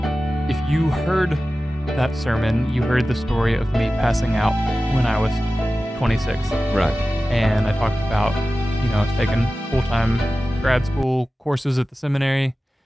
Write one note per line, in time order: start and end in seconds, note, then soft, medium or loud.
0.00 0.68 D2 medium
0.00 3.71 D3 medium
0.00 3.75 D3 medium
0.00 3.71 F#3 medium
0.00 0.12 G3 soft
0.00 3.71 A3 medium
0.00 0.91 A3 medium
0.00 0.49 D4 soft
0.00 0.12 E4 medium
0.00 1.86 F#4 medium
0.00 1.38 F#5 medium
0.04 1.38 A2 medium
0.04 0.91 D4 medium
0.04 0.91 F#4 medium
0.04 0.92 D5 medium
0.49 1.87 A3 medium
0.49 0.94 D4 medium
0.49 1.88 F#4 medium
0.73 3.25 D2 medium
0.95 1.83 A3 medium
0.95 1.87 D4 medium
0.95 1.84 D4 medium
0.95 1.84 F#4 medium
0.95 1.84 D5 medium
1.87 2.32 A3 medium
1.87 4.67 A3 medium
1.87 2.32 D4 medium
1.87 3.84 D4 soft
1.87 3.73 E4 medium
1.87 2.32 F#4 medium
1.87 3.27 F#4 medium
1.87 2.33 D5 medium
2.34 2.79 A3 medium
2.34 2.79 D4 medium
2.34 2.79 F#4 medium
2.34 2.80 D5 medium
2.81 3.70 A3 medium
2.81 3.70 D4 medium
2.81 3.70 F#4 medium
2.81 3.71 A4 medium
3.28 3.72 G1 medium
3.28 3.75 F#4 medium
3.74 4.41 A1 medium
3.74 5.10 A2 medium
3.74 7.44 A2 medium
3.74 7.40 C3 medium
3.74 5.10 E3 medium
3.74 11.03 E3 medium
3.74 5.58 A3 medium
3.74 4.63 C4 medium
3.74 4.63 E4 medium
3.74 7.40 E4 medium
3.74 6.03 E4 medium
3.74 4.63 A4 medium
3.74 4.68 A4 medium
3.74 4.46 E5 medium
3.74 4.63 E5 medium
3.74 6.03 E5 medium
4.43 5.79 A1 medium
4.43 4.68 G5 medium
4.66 5.55 C4 medium
4.66 6.51 C4 medium
4.66 5.55 E4 medium
4.66 6.98 E4 medium
4.66 5.56 A4 medium
4.66 7.44 A4 medium
4.66 5.56 E5 medium
4.66 5.62 F#5 medium
5.59 11.03 G3 medium
5.59 6.48 C4 medium
5.59 6.48 E4 medium
5.59 6.48 A4 medium
5.59 6.54 E5 medium
5.59 6.48 E5 medium
6.06 6.49 F#1 medium
6.06 7.41 F#4 medium
6.06 7.41 F#5 medium
6.51 6.95 G1 medium
6.51 7.39 C4 medium
6.51 7.53 C4 medium
6.51 7.39 E4 medium
6.51 7.39 A4 medium
6.51 7.46 D5 medium
6.51 7.40 E5 medium
6.98 7.41 F#1 medium
6.98 8.36 E4 medium
7.43 8.08 G1 medium
7.43 8.77 G2 medium
7.43 8.78 G3 medium
7.43 11.03 G3 medium
7.43 8.30 B3 medium
7.43 9.25 B3 medium
7.43 8.31 E4 medium
7.43 11.03 G4 medium
7.43 8.31 G4 medium
7.43 11.03 G4 medium
7.43 8.36 G4 medium
7.43 10.14 E5 medium
7.43 8.31 E5 medium
7.43 11.03 G5 medium
8.12 9.46 G1 medium
8.34 9.22 B3 medium
8.34 10.18 B3 medium
8.34 9.23 E4 medium
8.34 10.64 E4 medium
8.34 9.23 G4 medium
8.34 11.03 G4 medium
8.34 9.23 E5 medium
9.27 11.03 A3 medium
9.27 10.14 B3 medium
9.27 10.14 E4 medium
9.27 10.14 G4 medium
9.27 10.14 E5 medium
9.73 10.15 E1 medium
10.18 10.61 F#1 medium
10.18 11.03 B3 medium
10.18 11.03 E4 medium
10.18 11.03 G4 medium
10.18 11.03 D5 medium
10.64 11.03 G1 medium
10.64 11.03 E4 medium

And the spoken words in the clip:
if you heard that sermon, you heard the story of me passing out when I was 26 Right. and I talked about, you know, I was taking full time grad school courses at the seminary.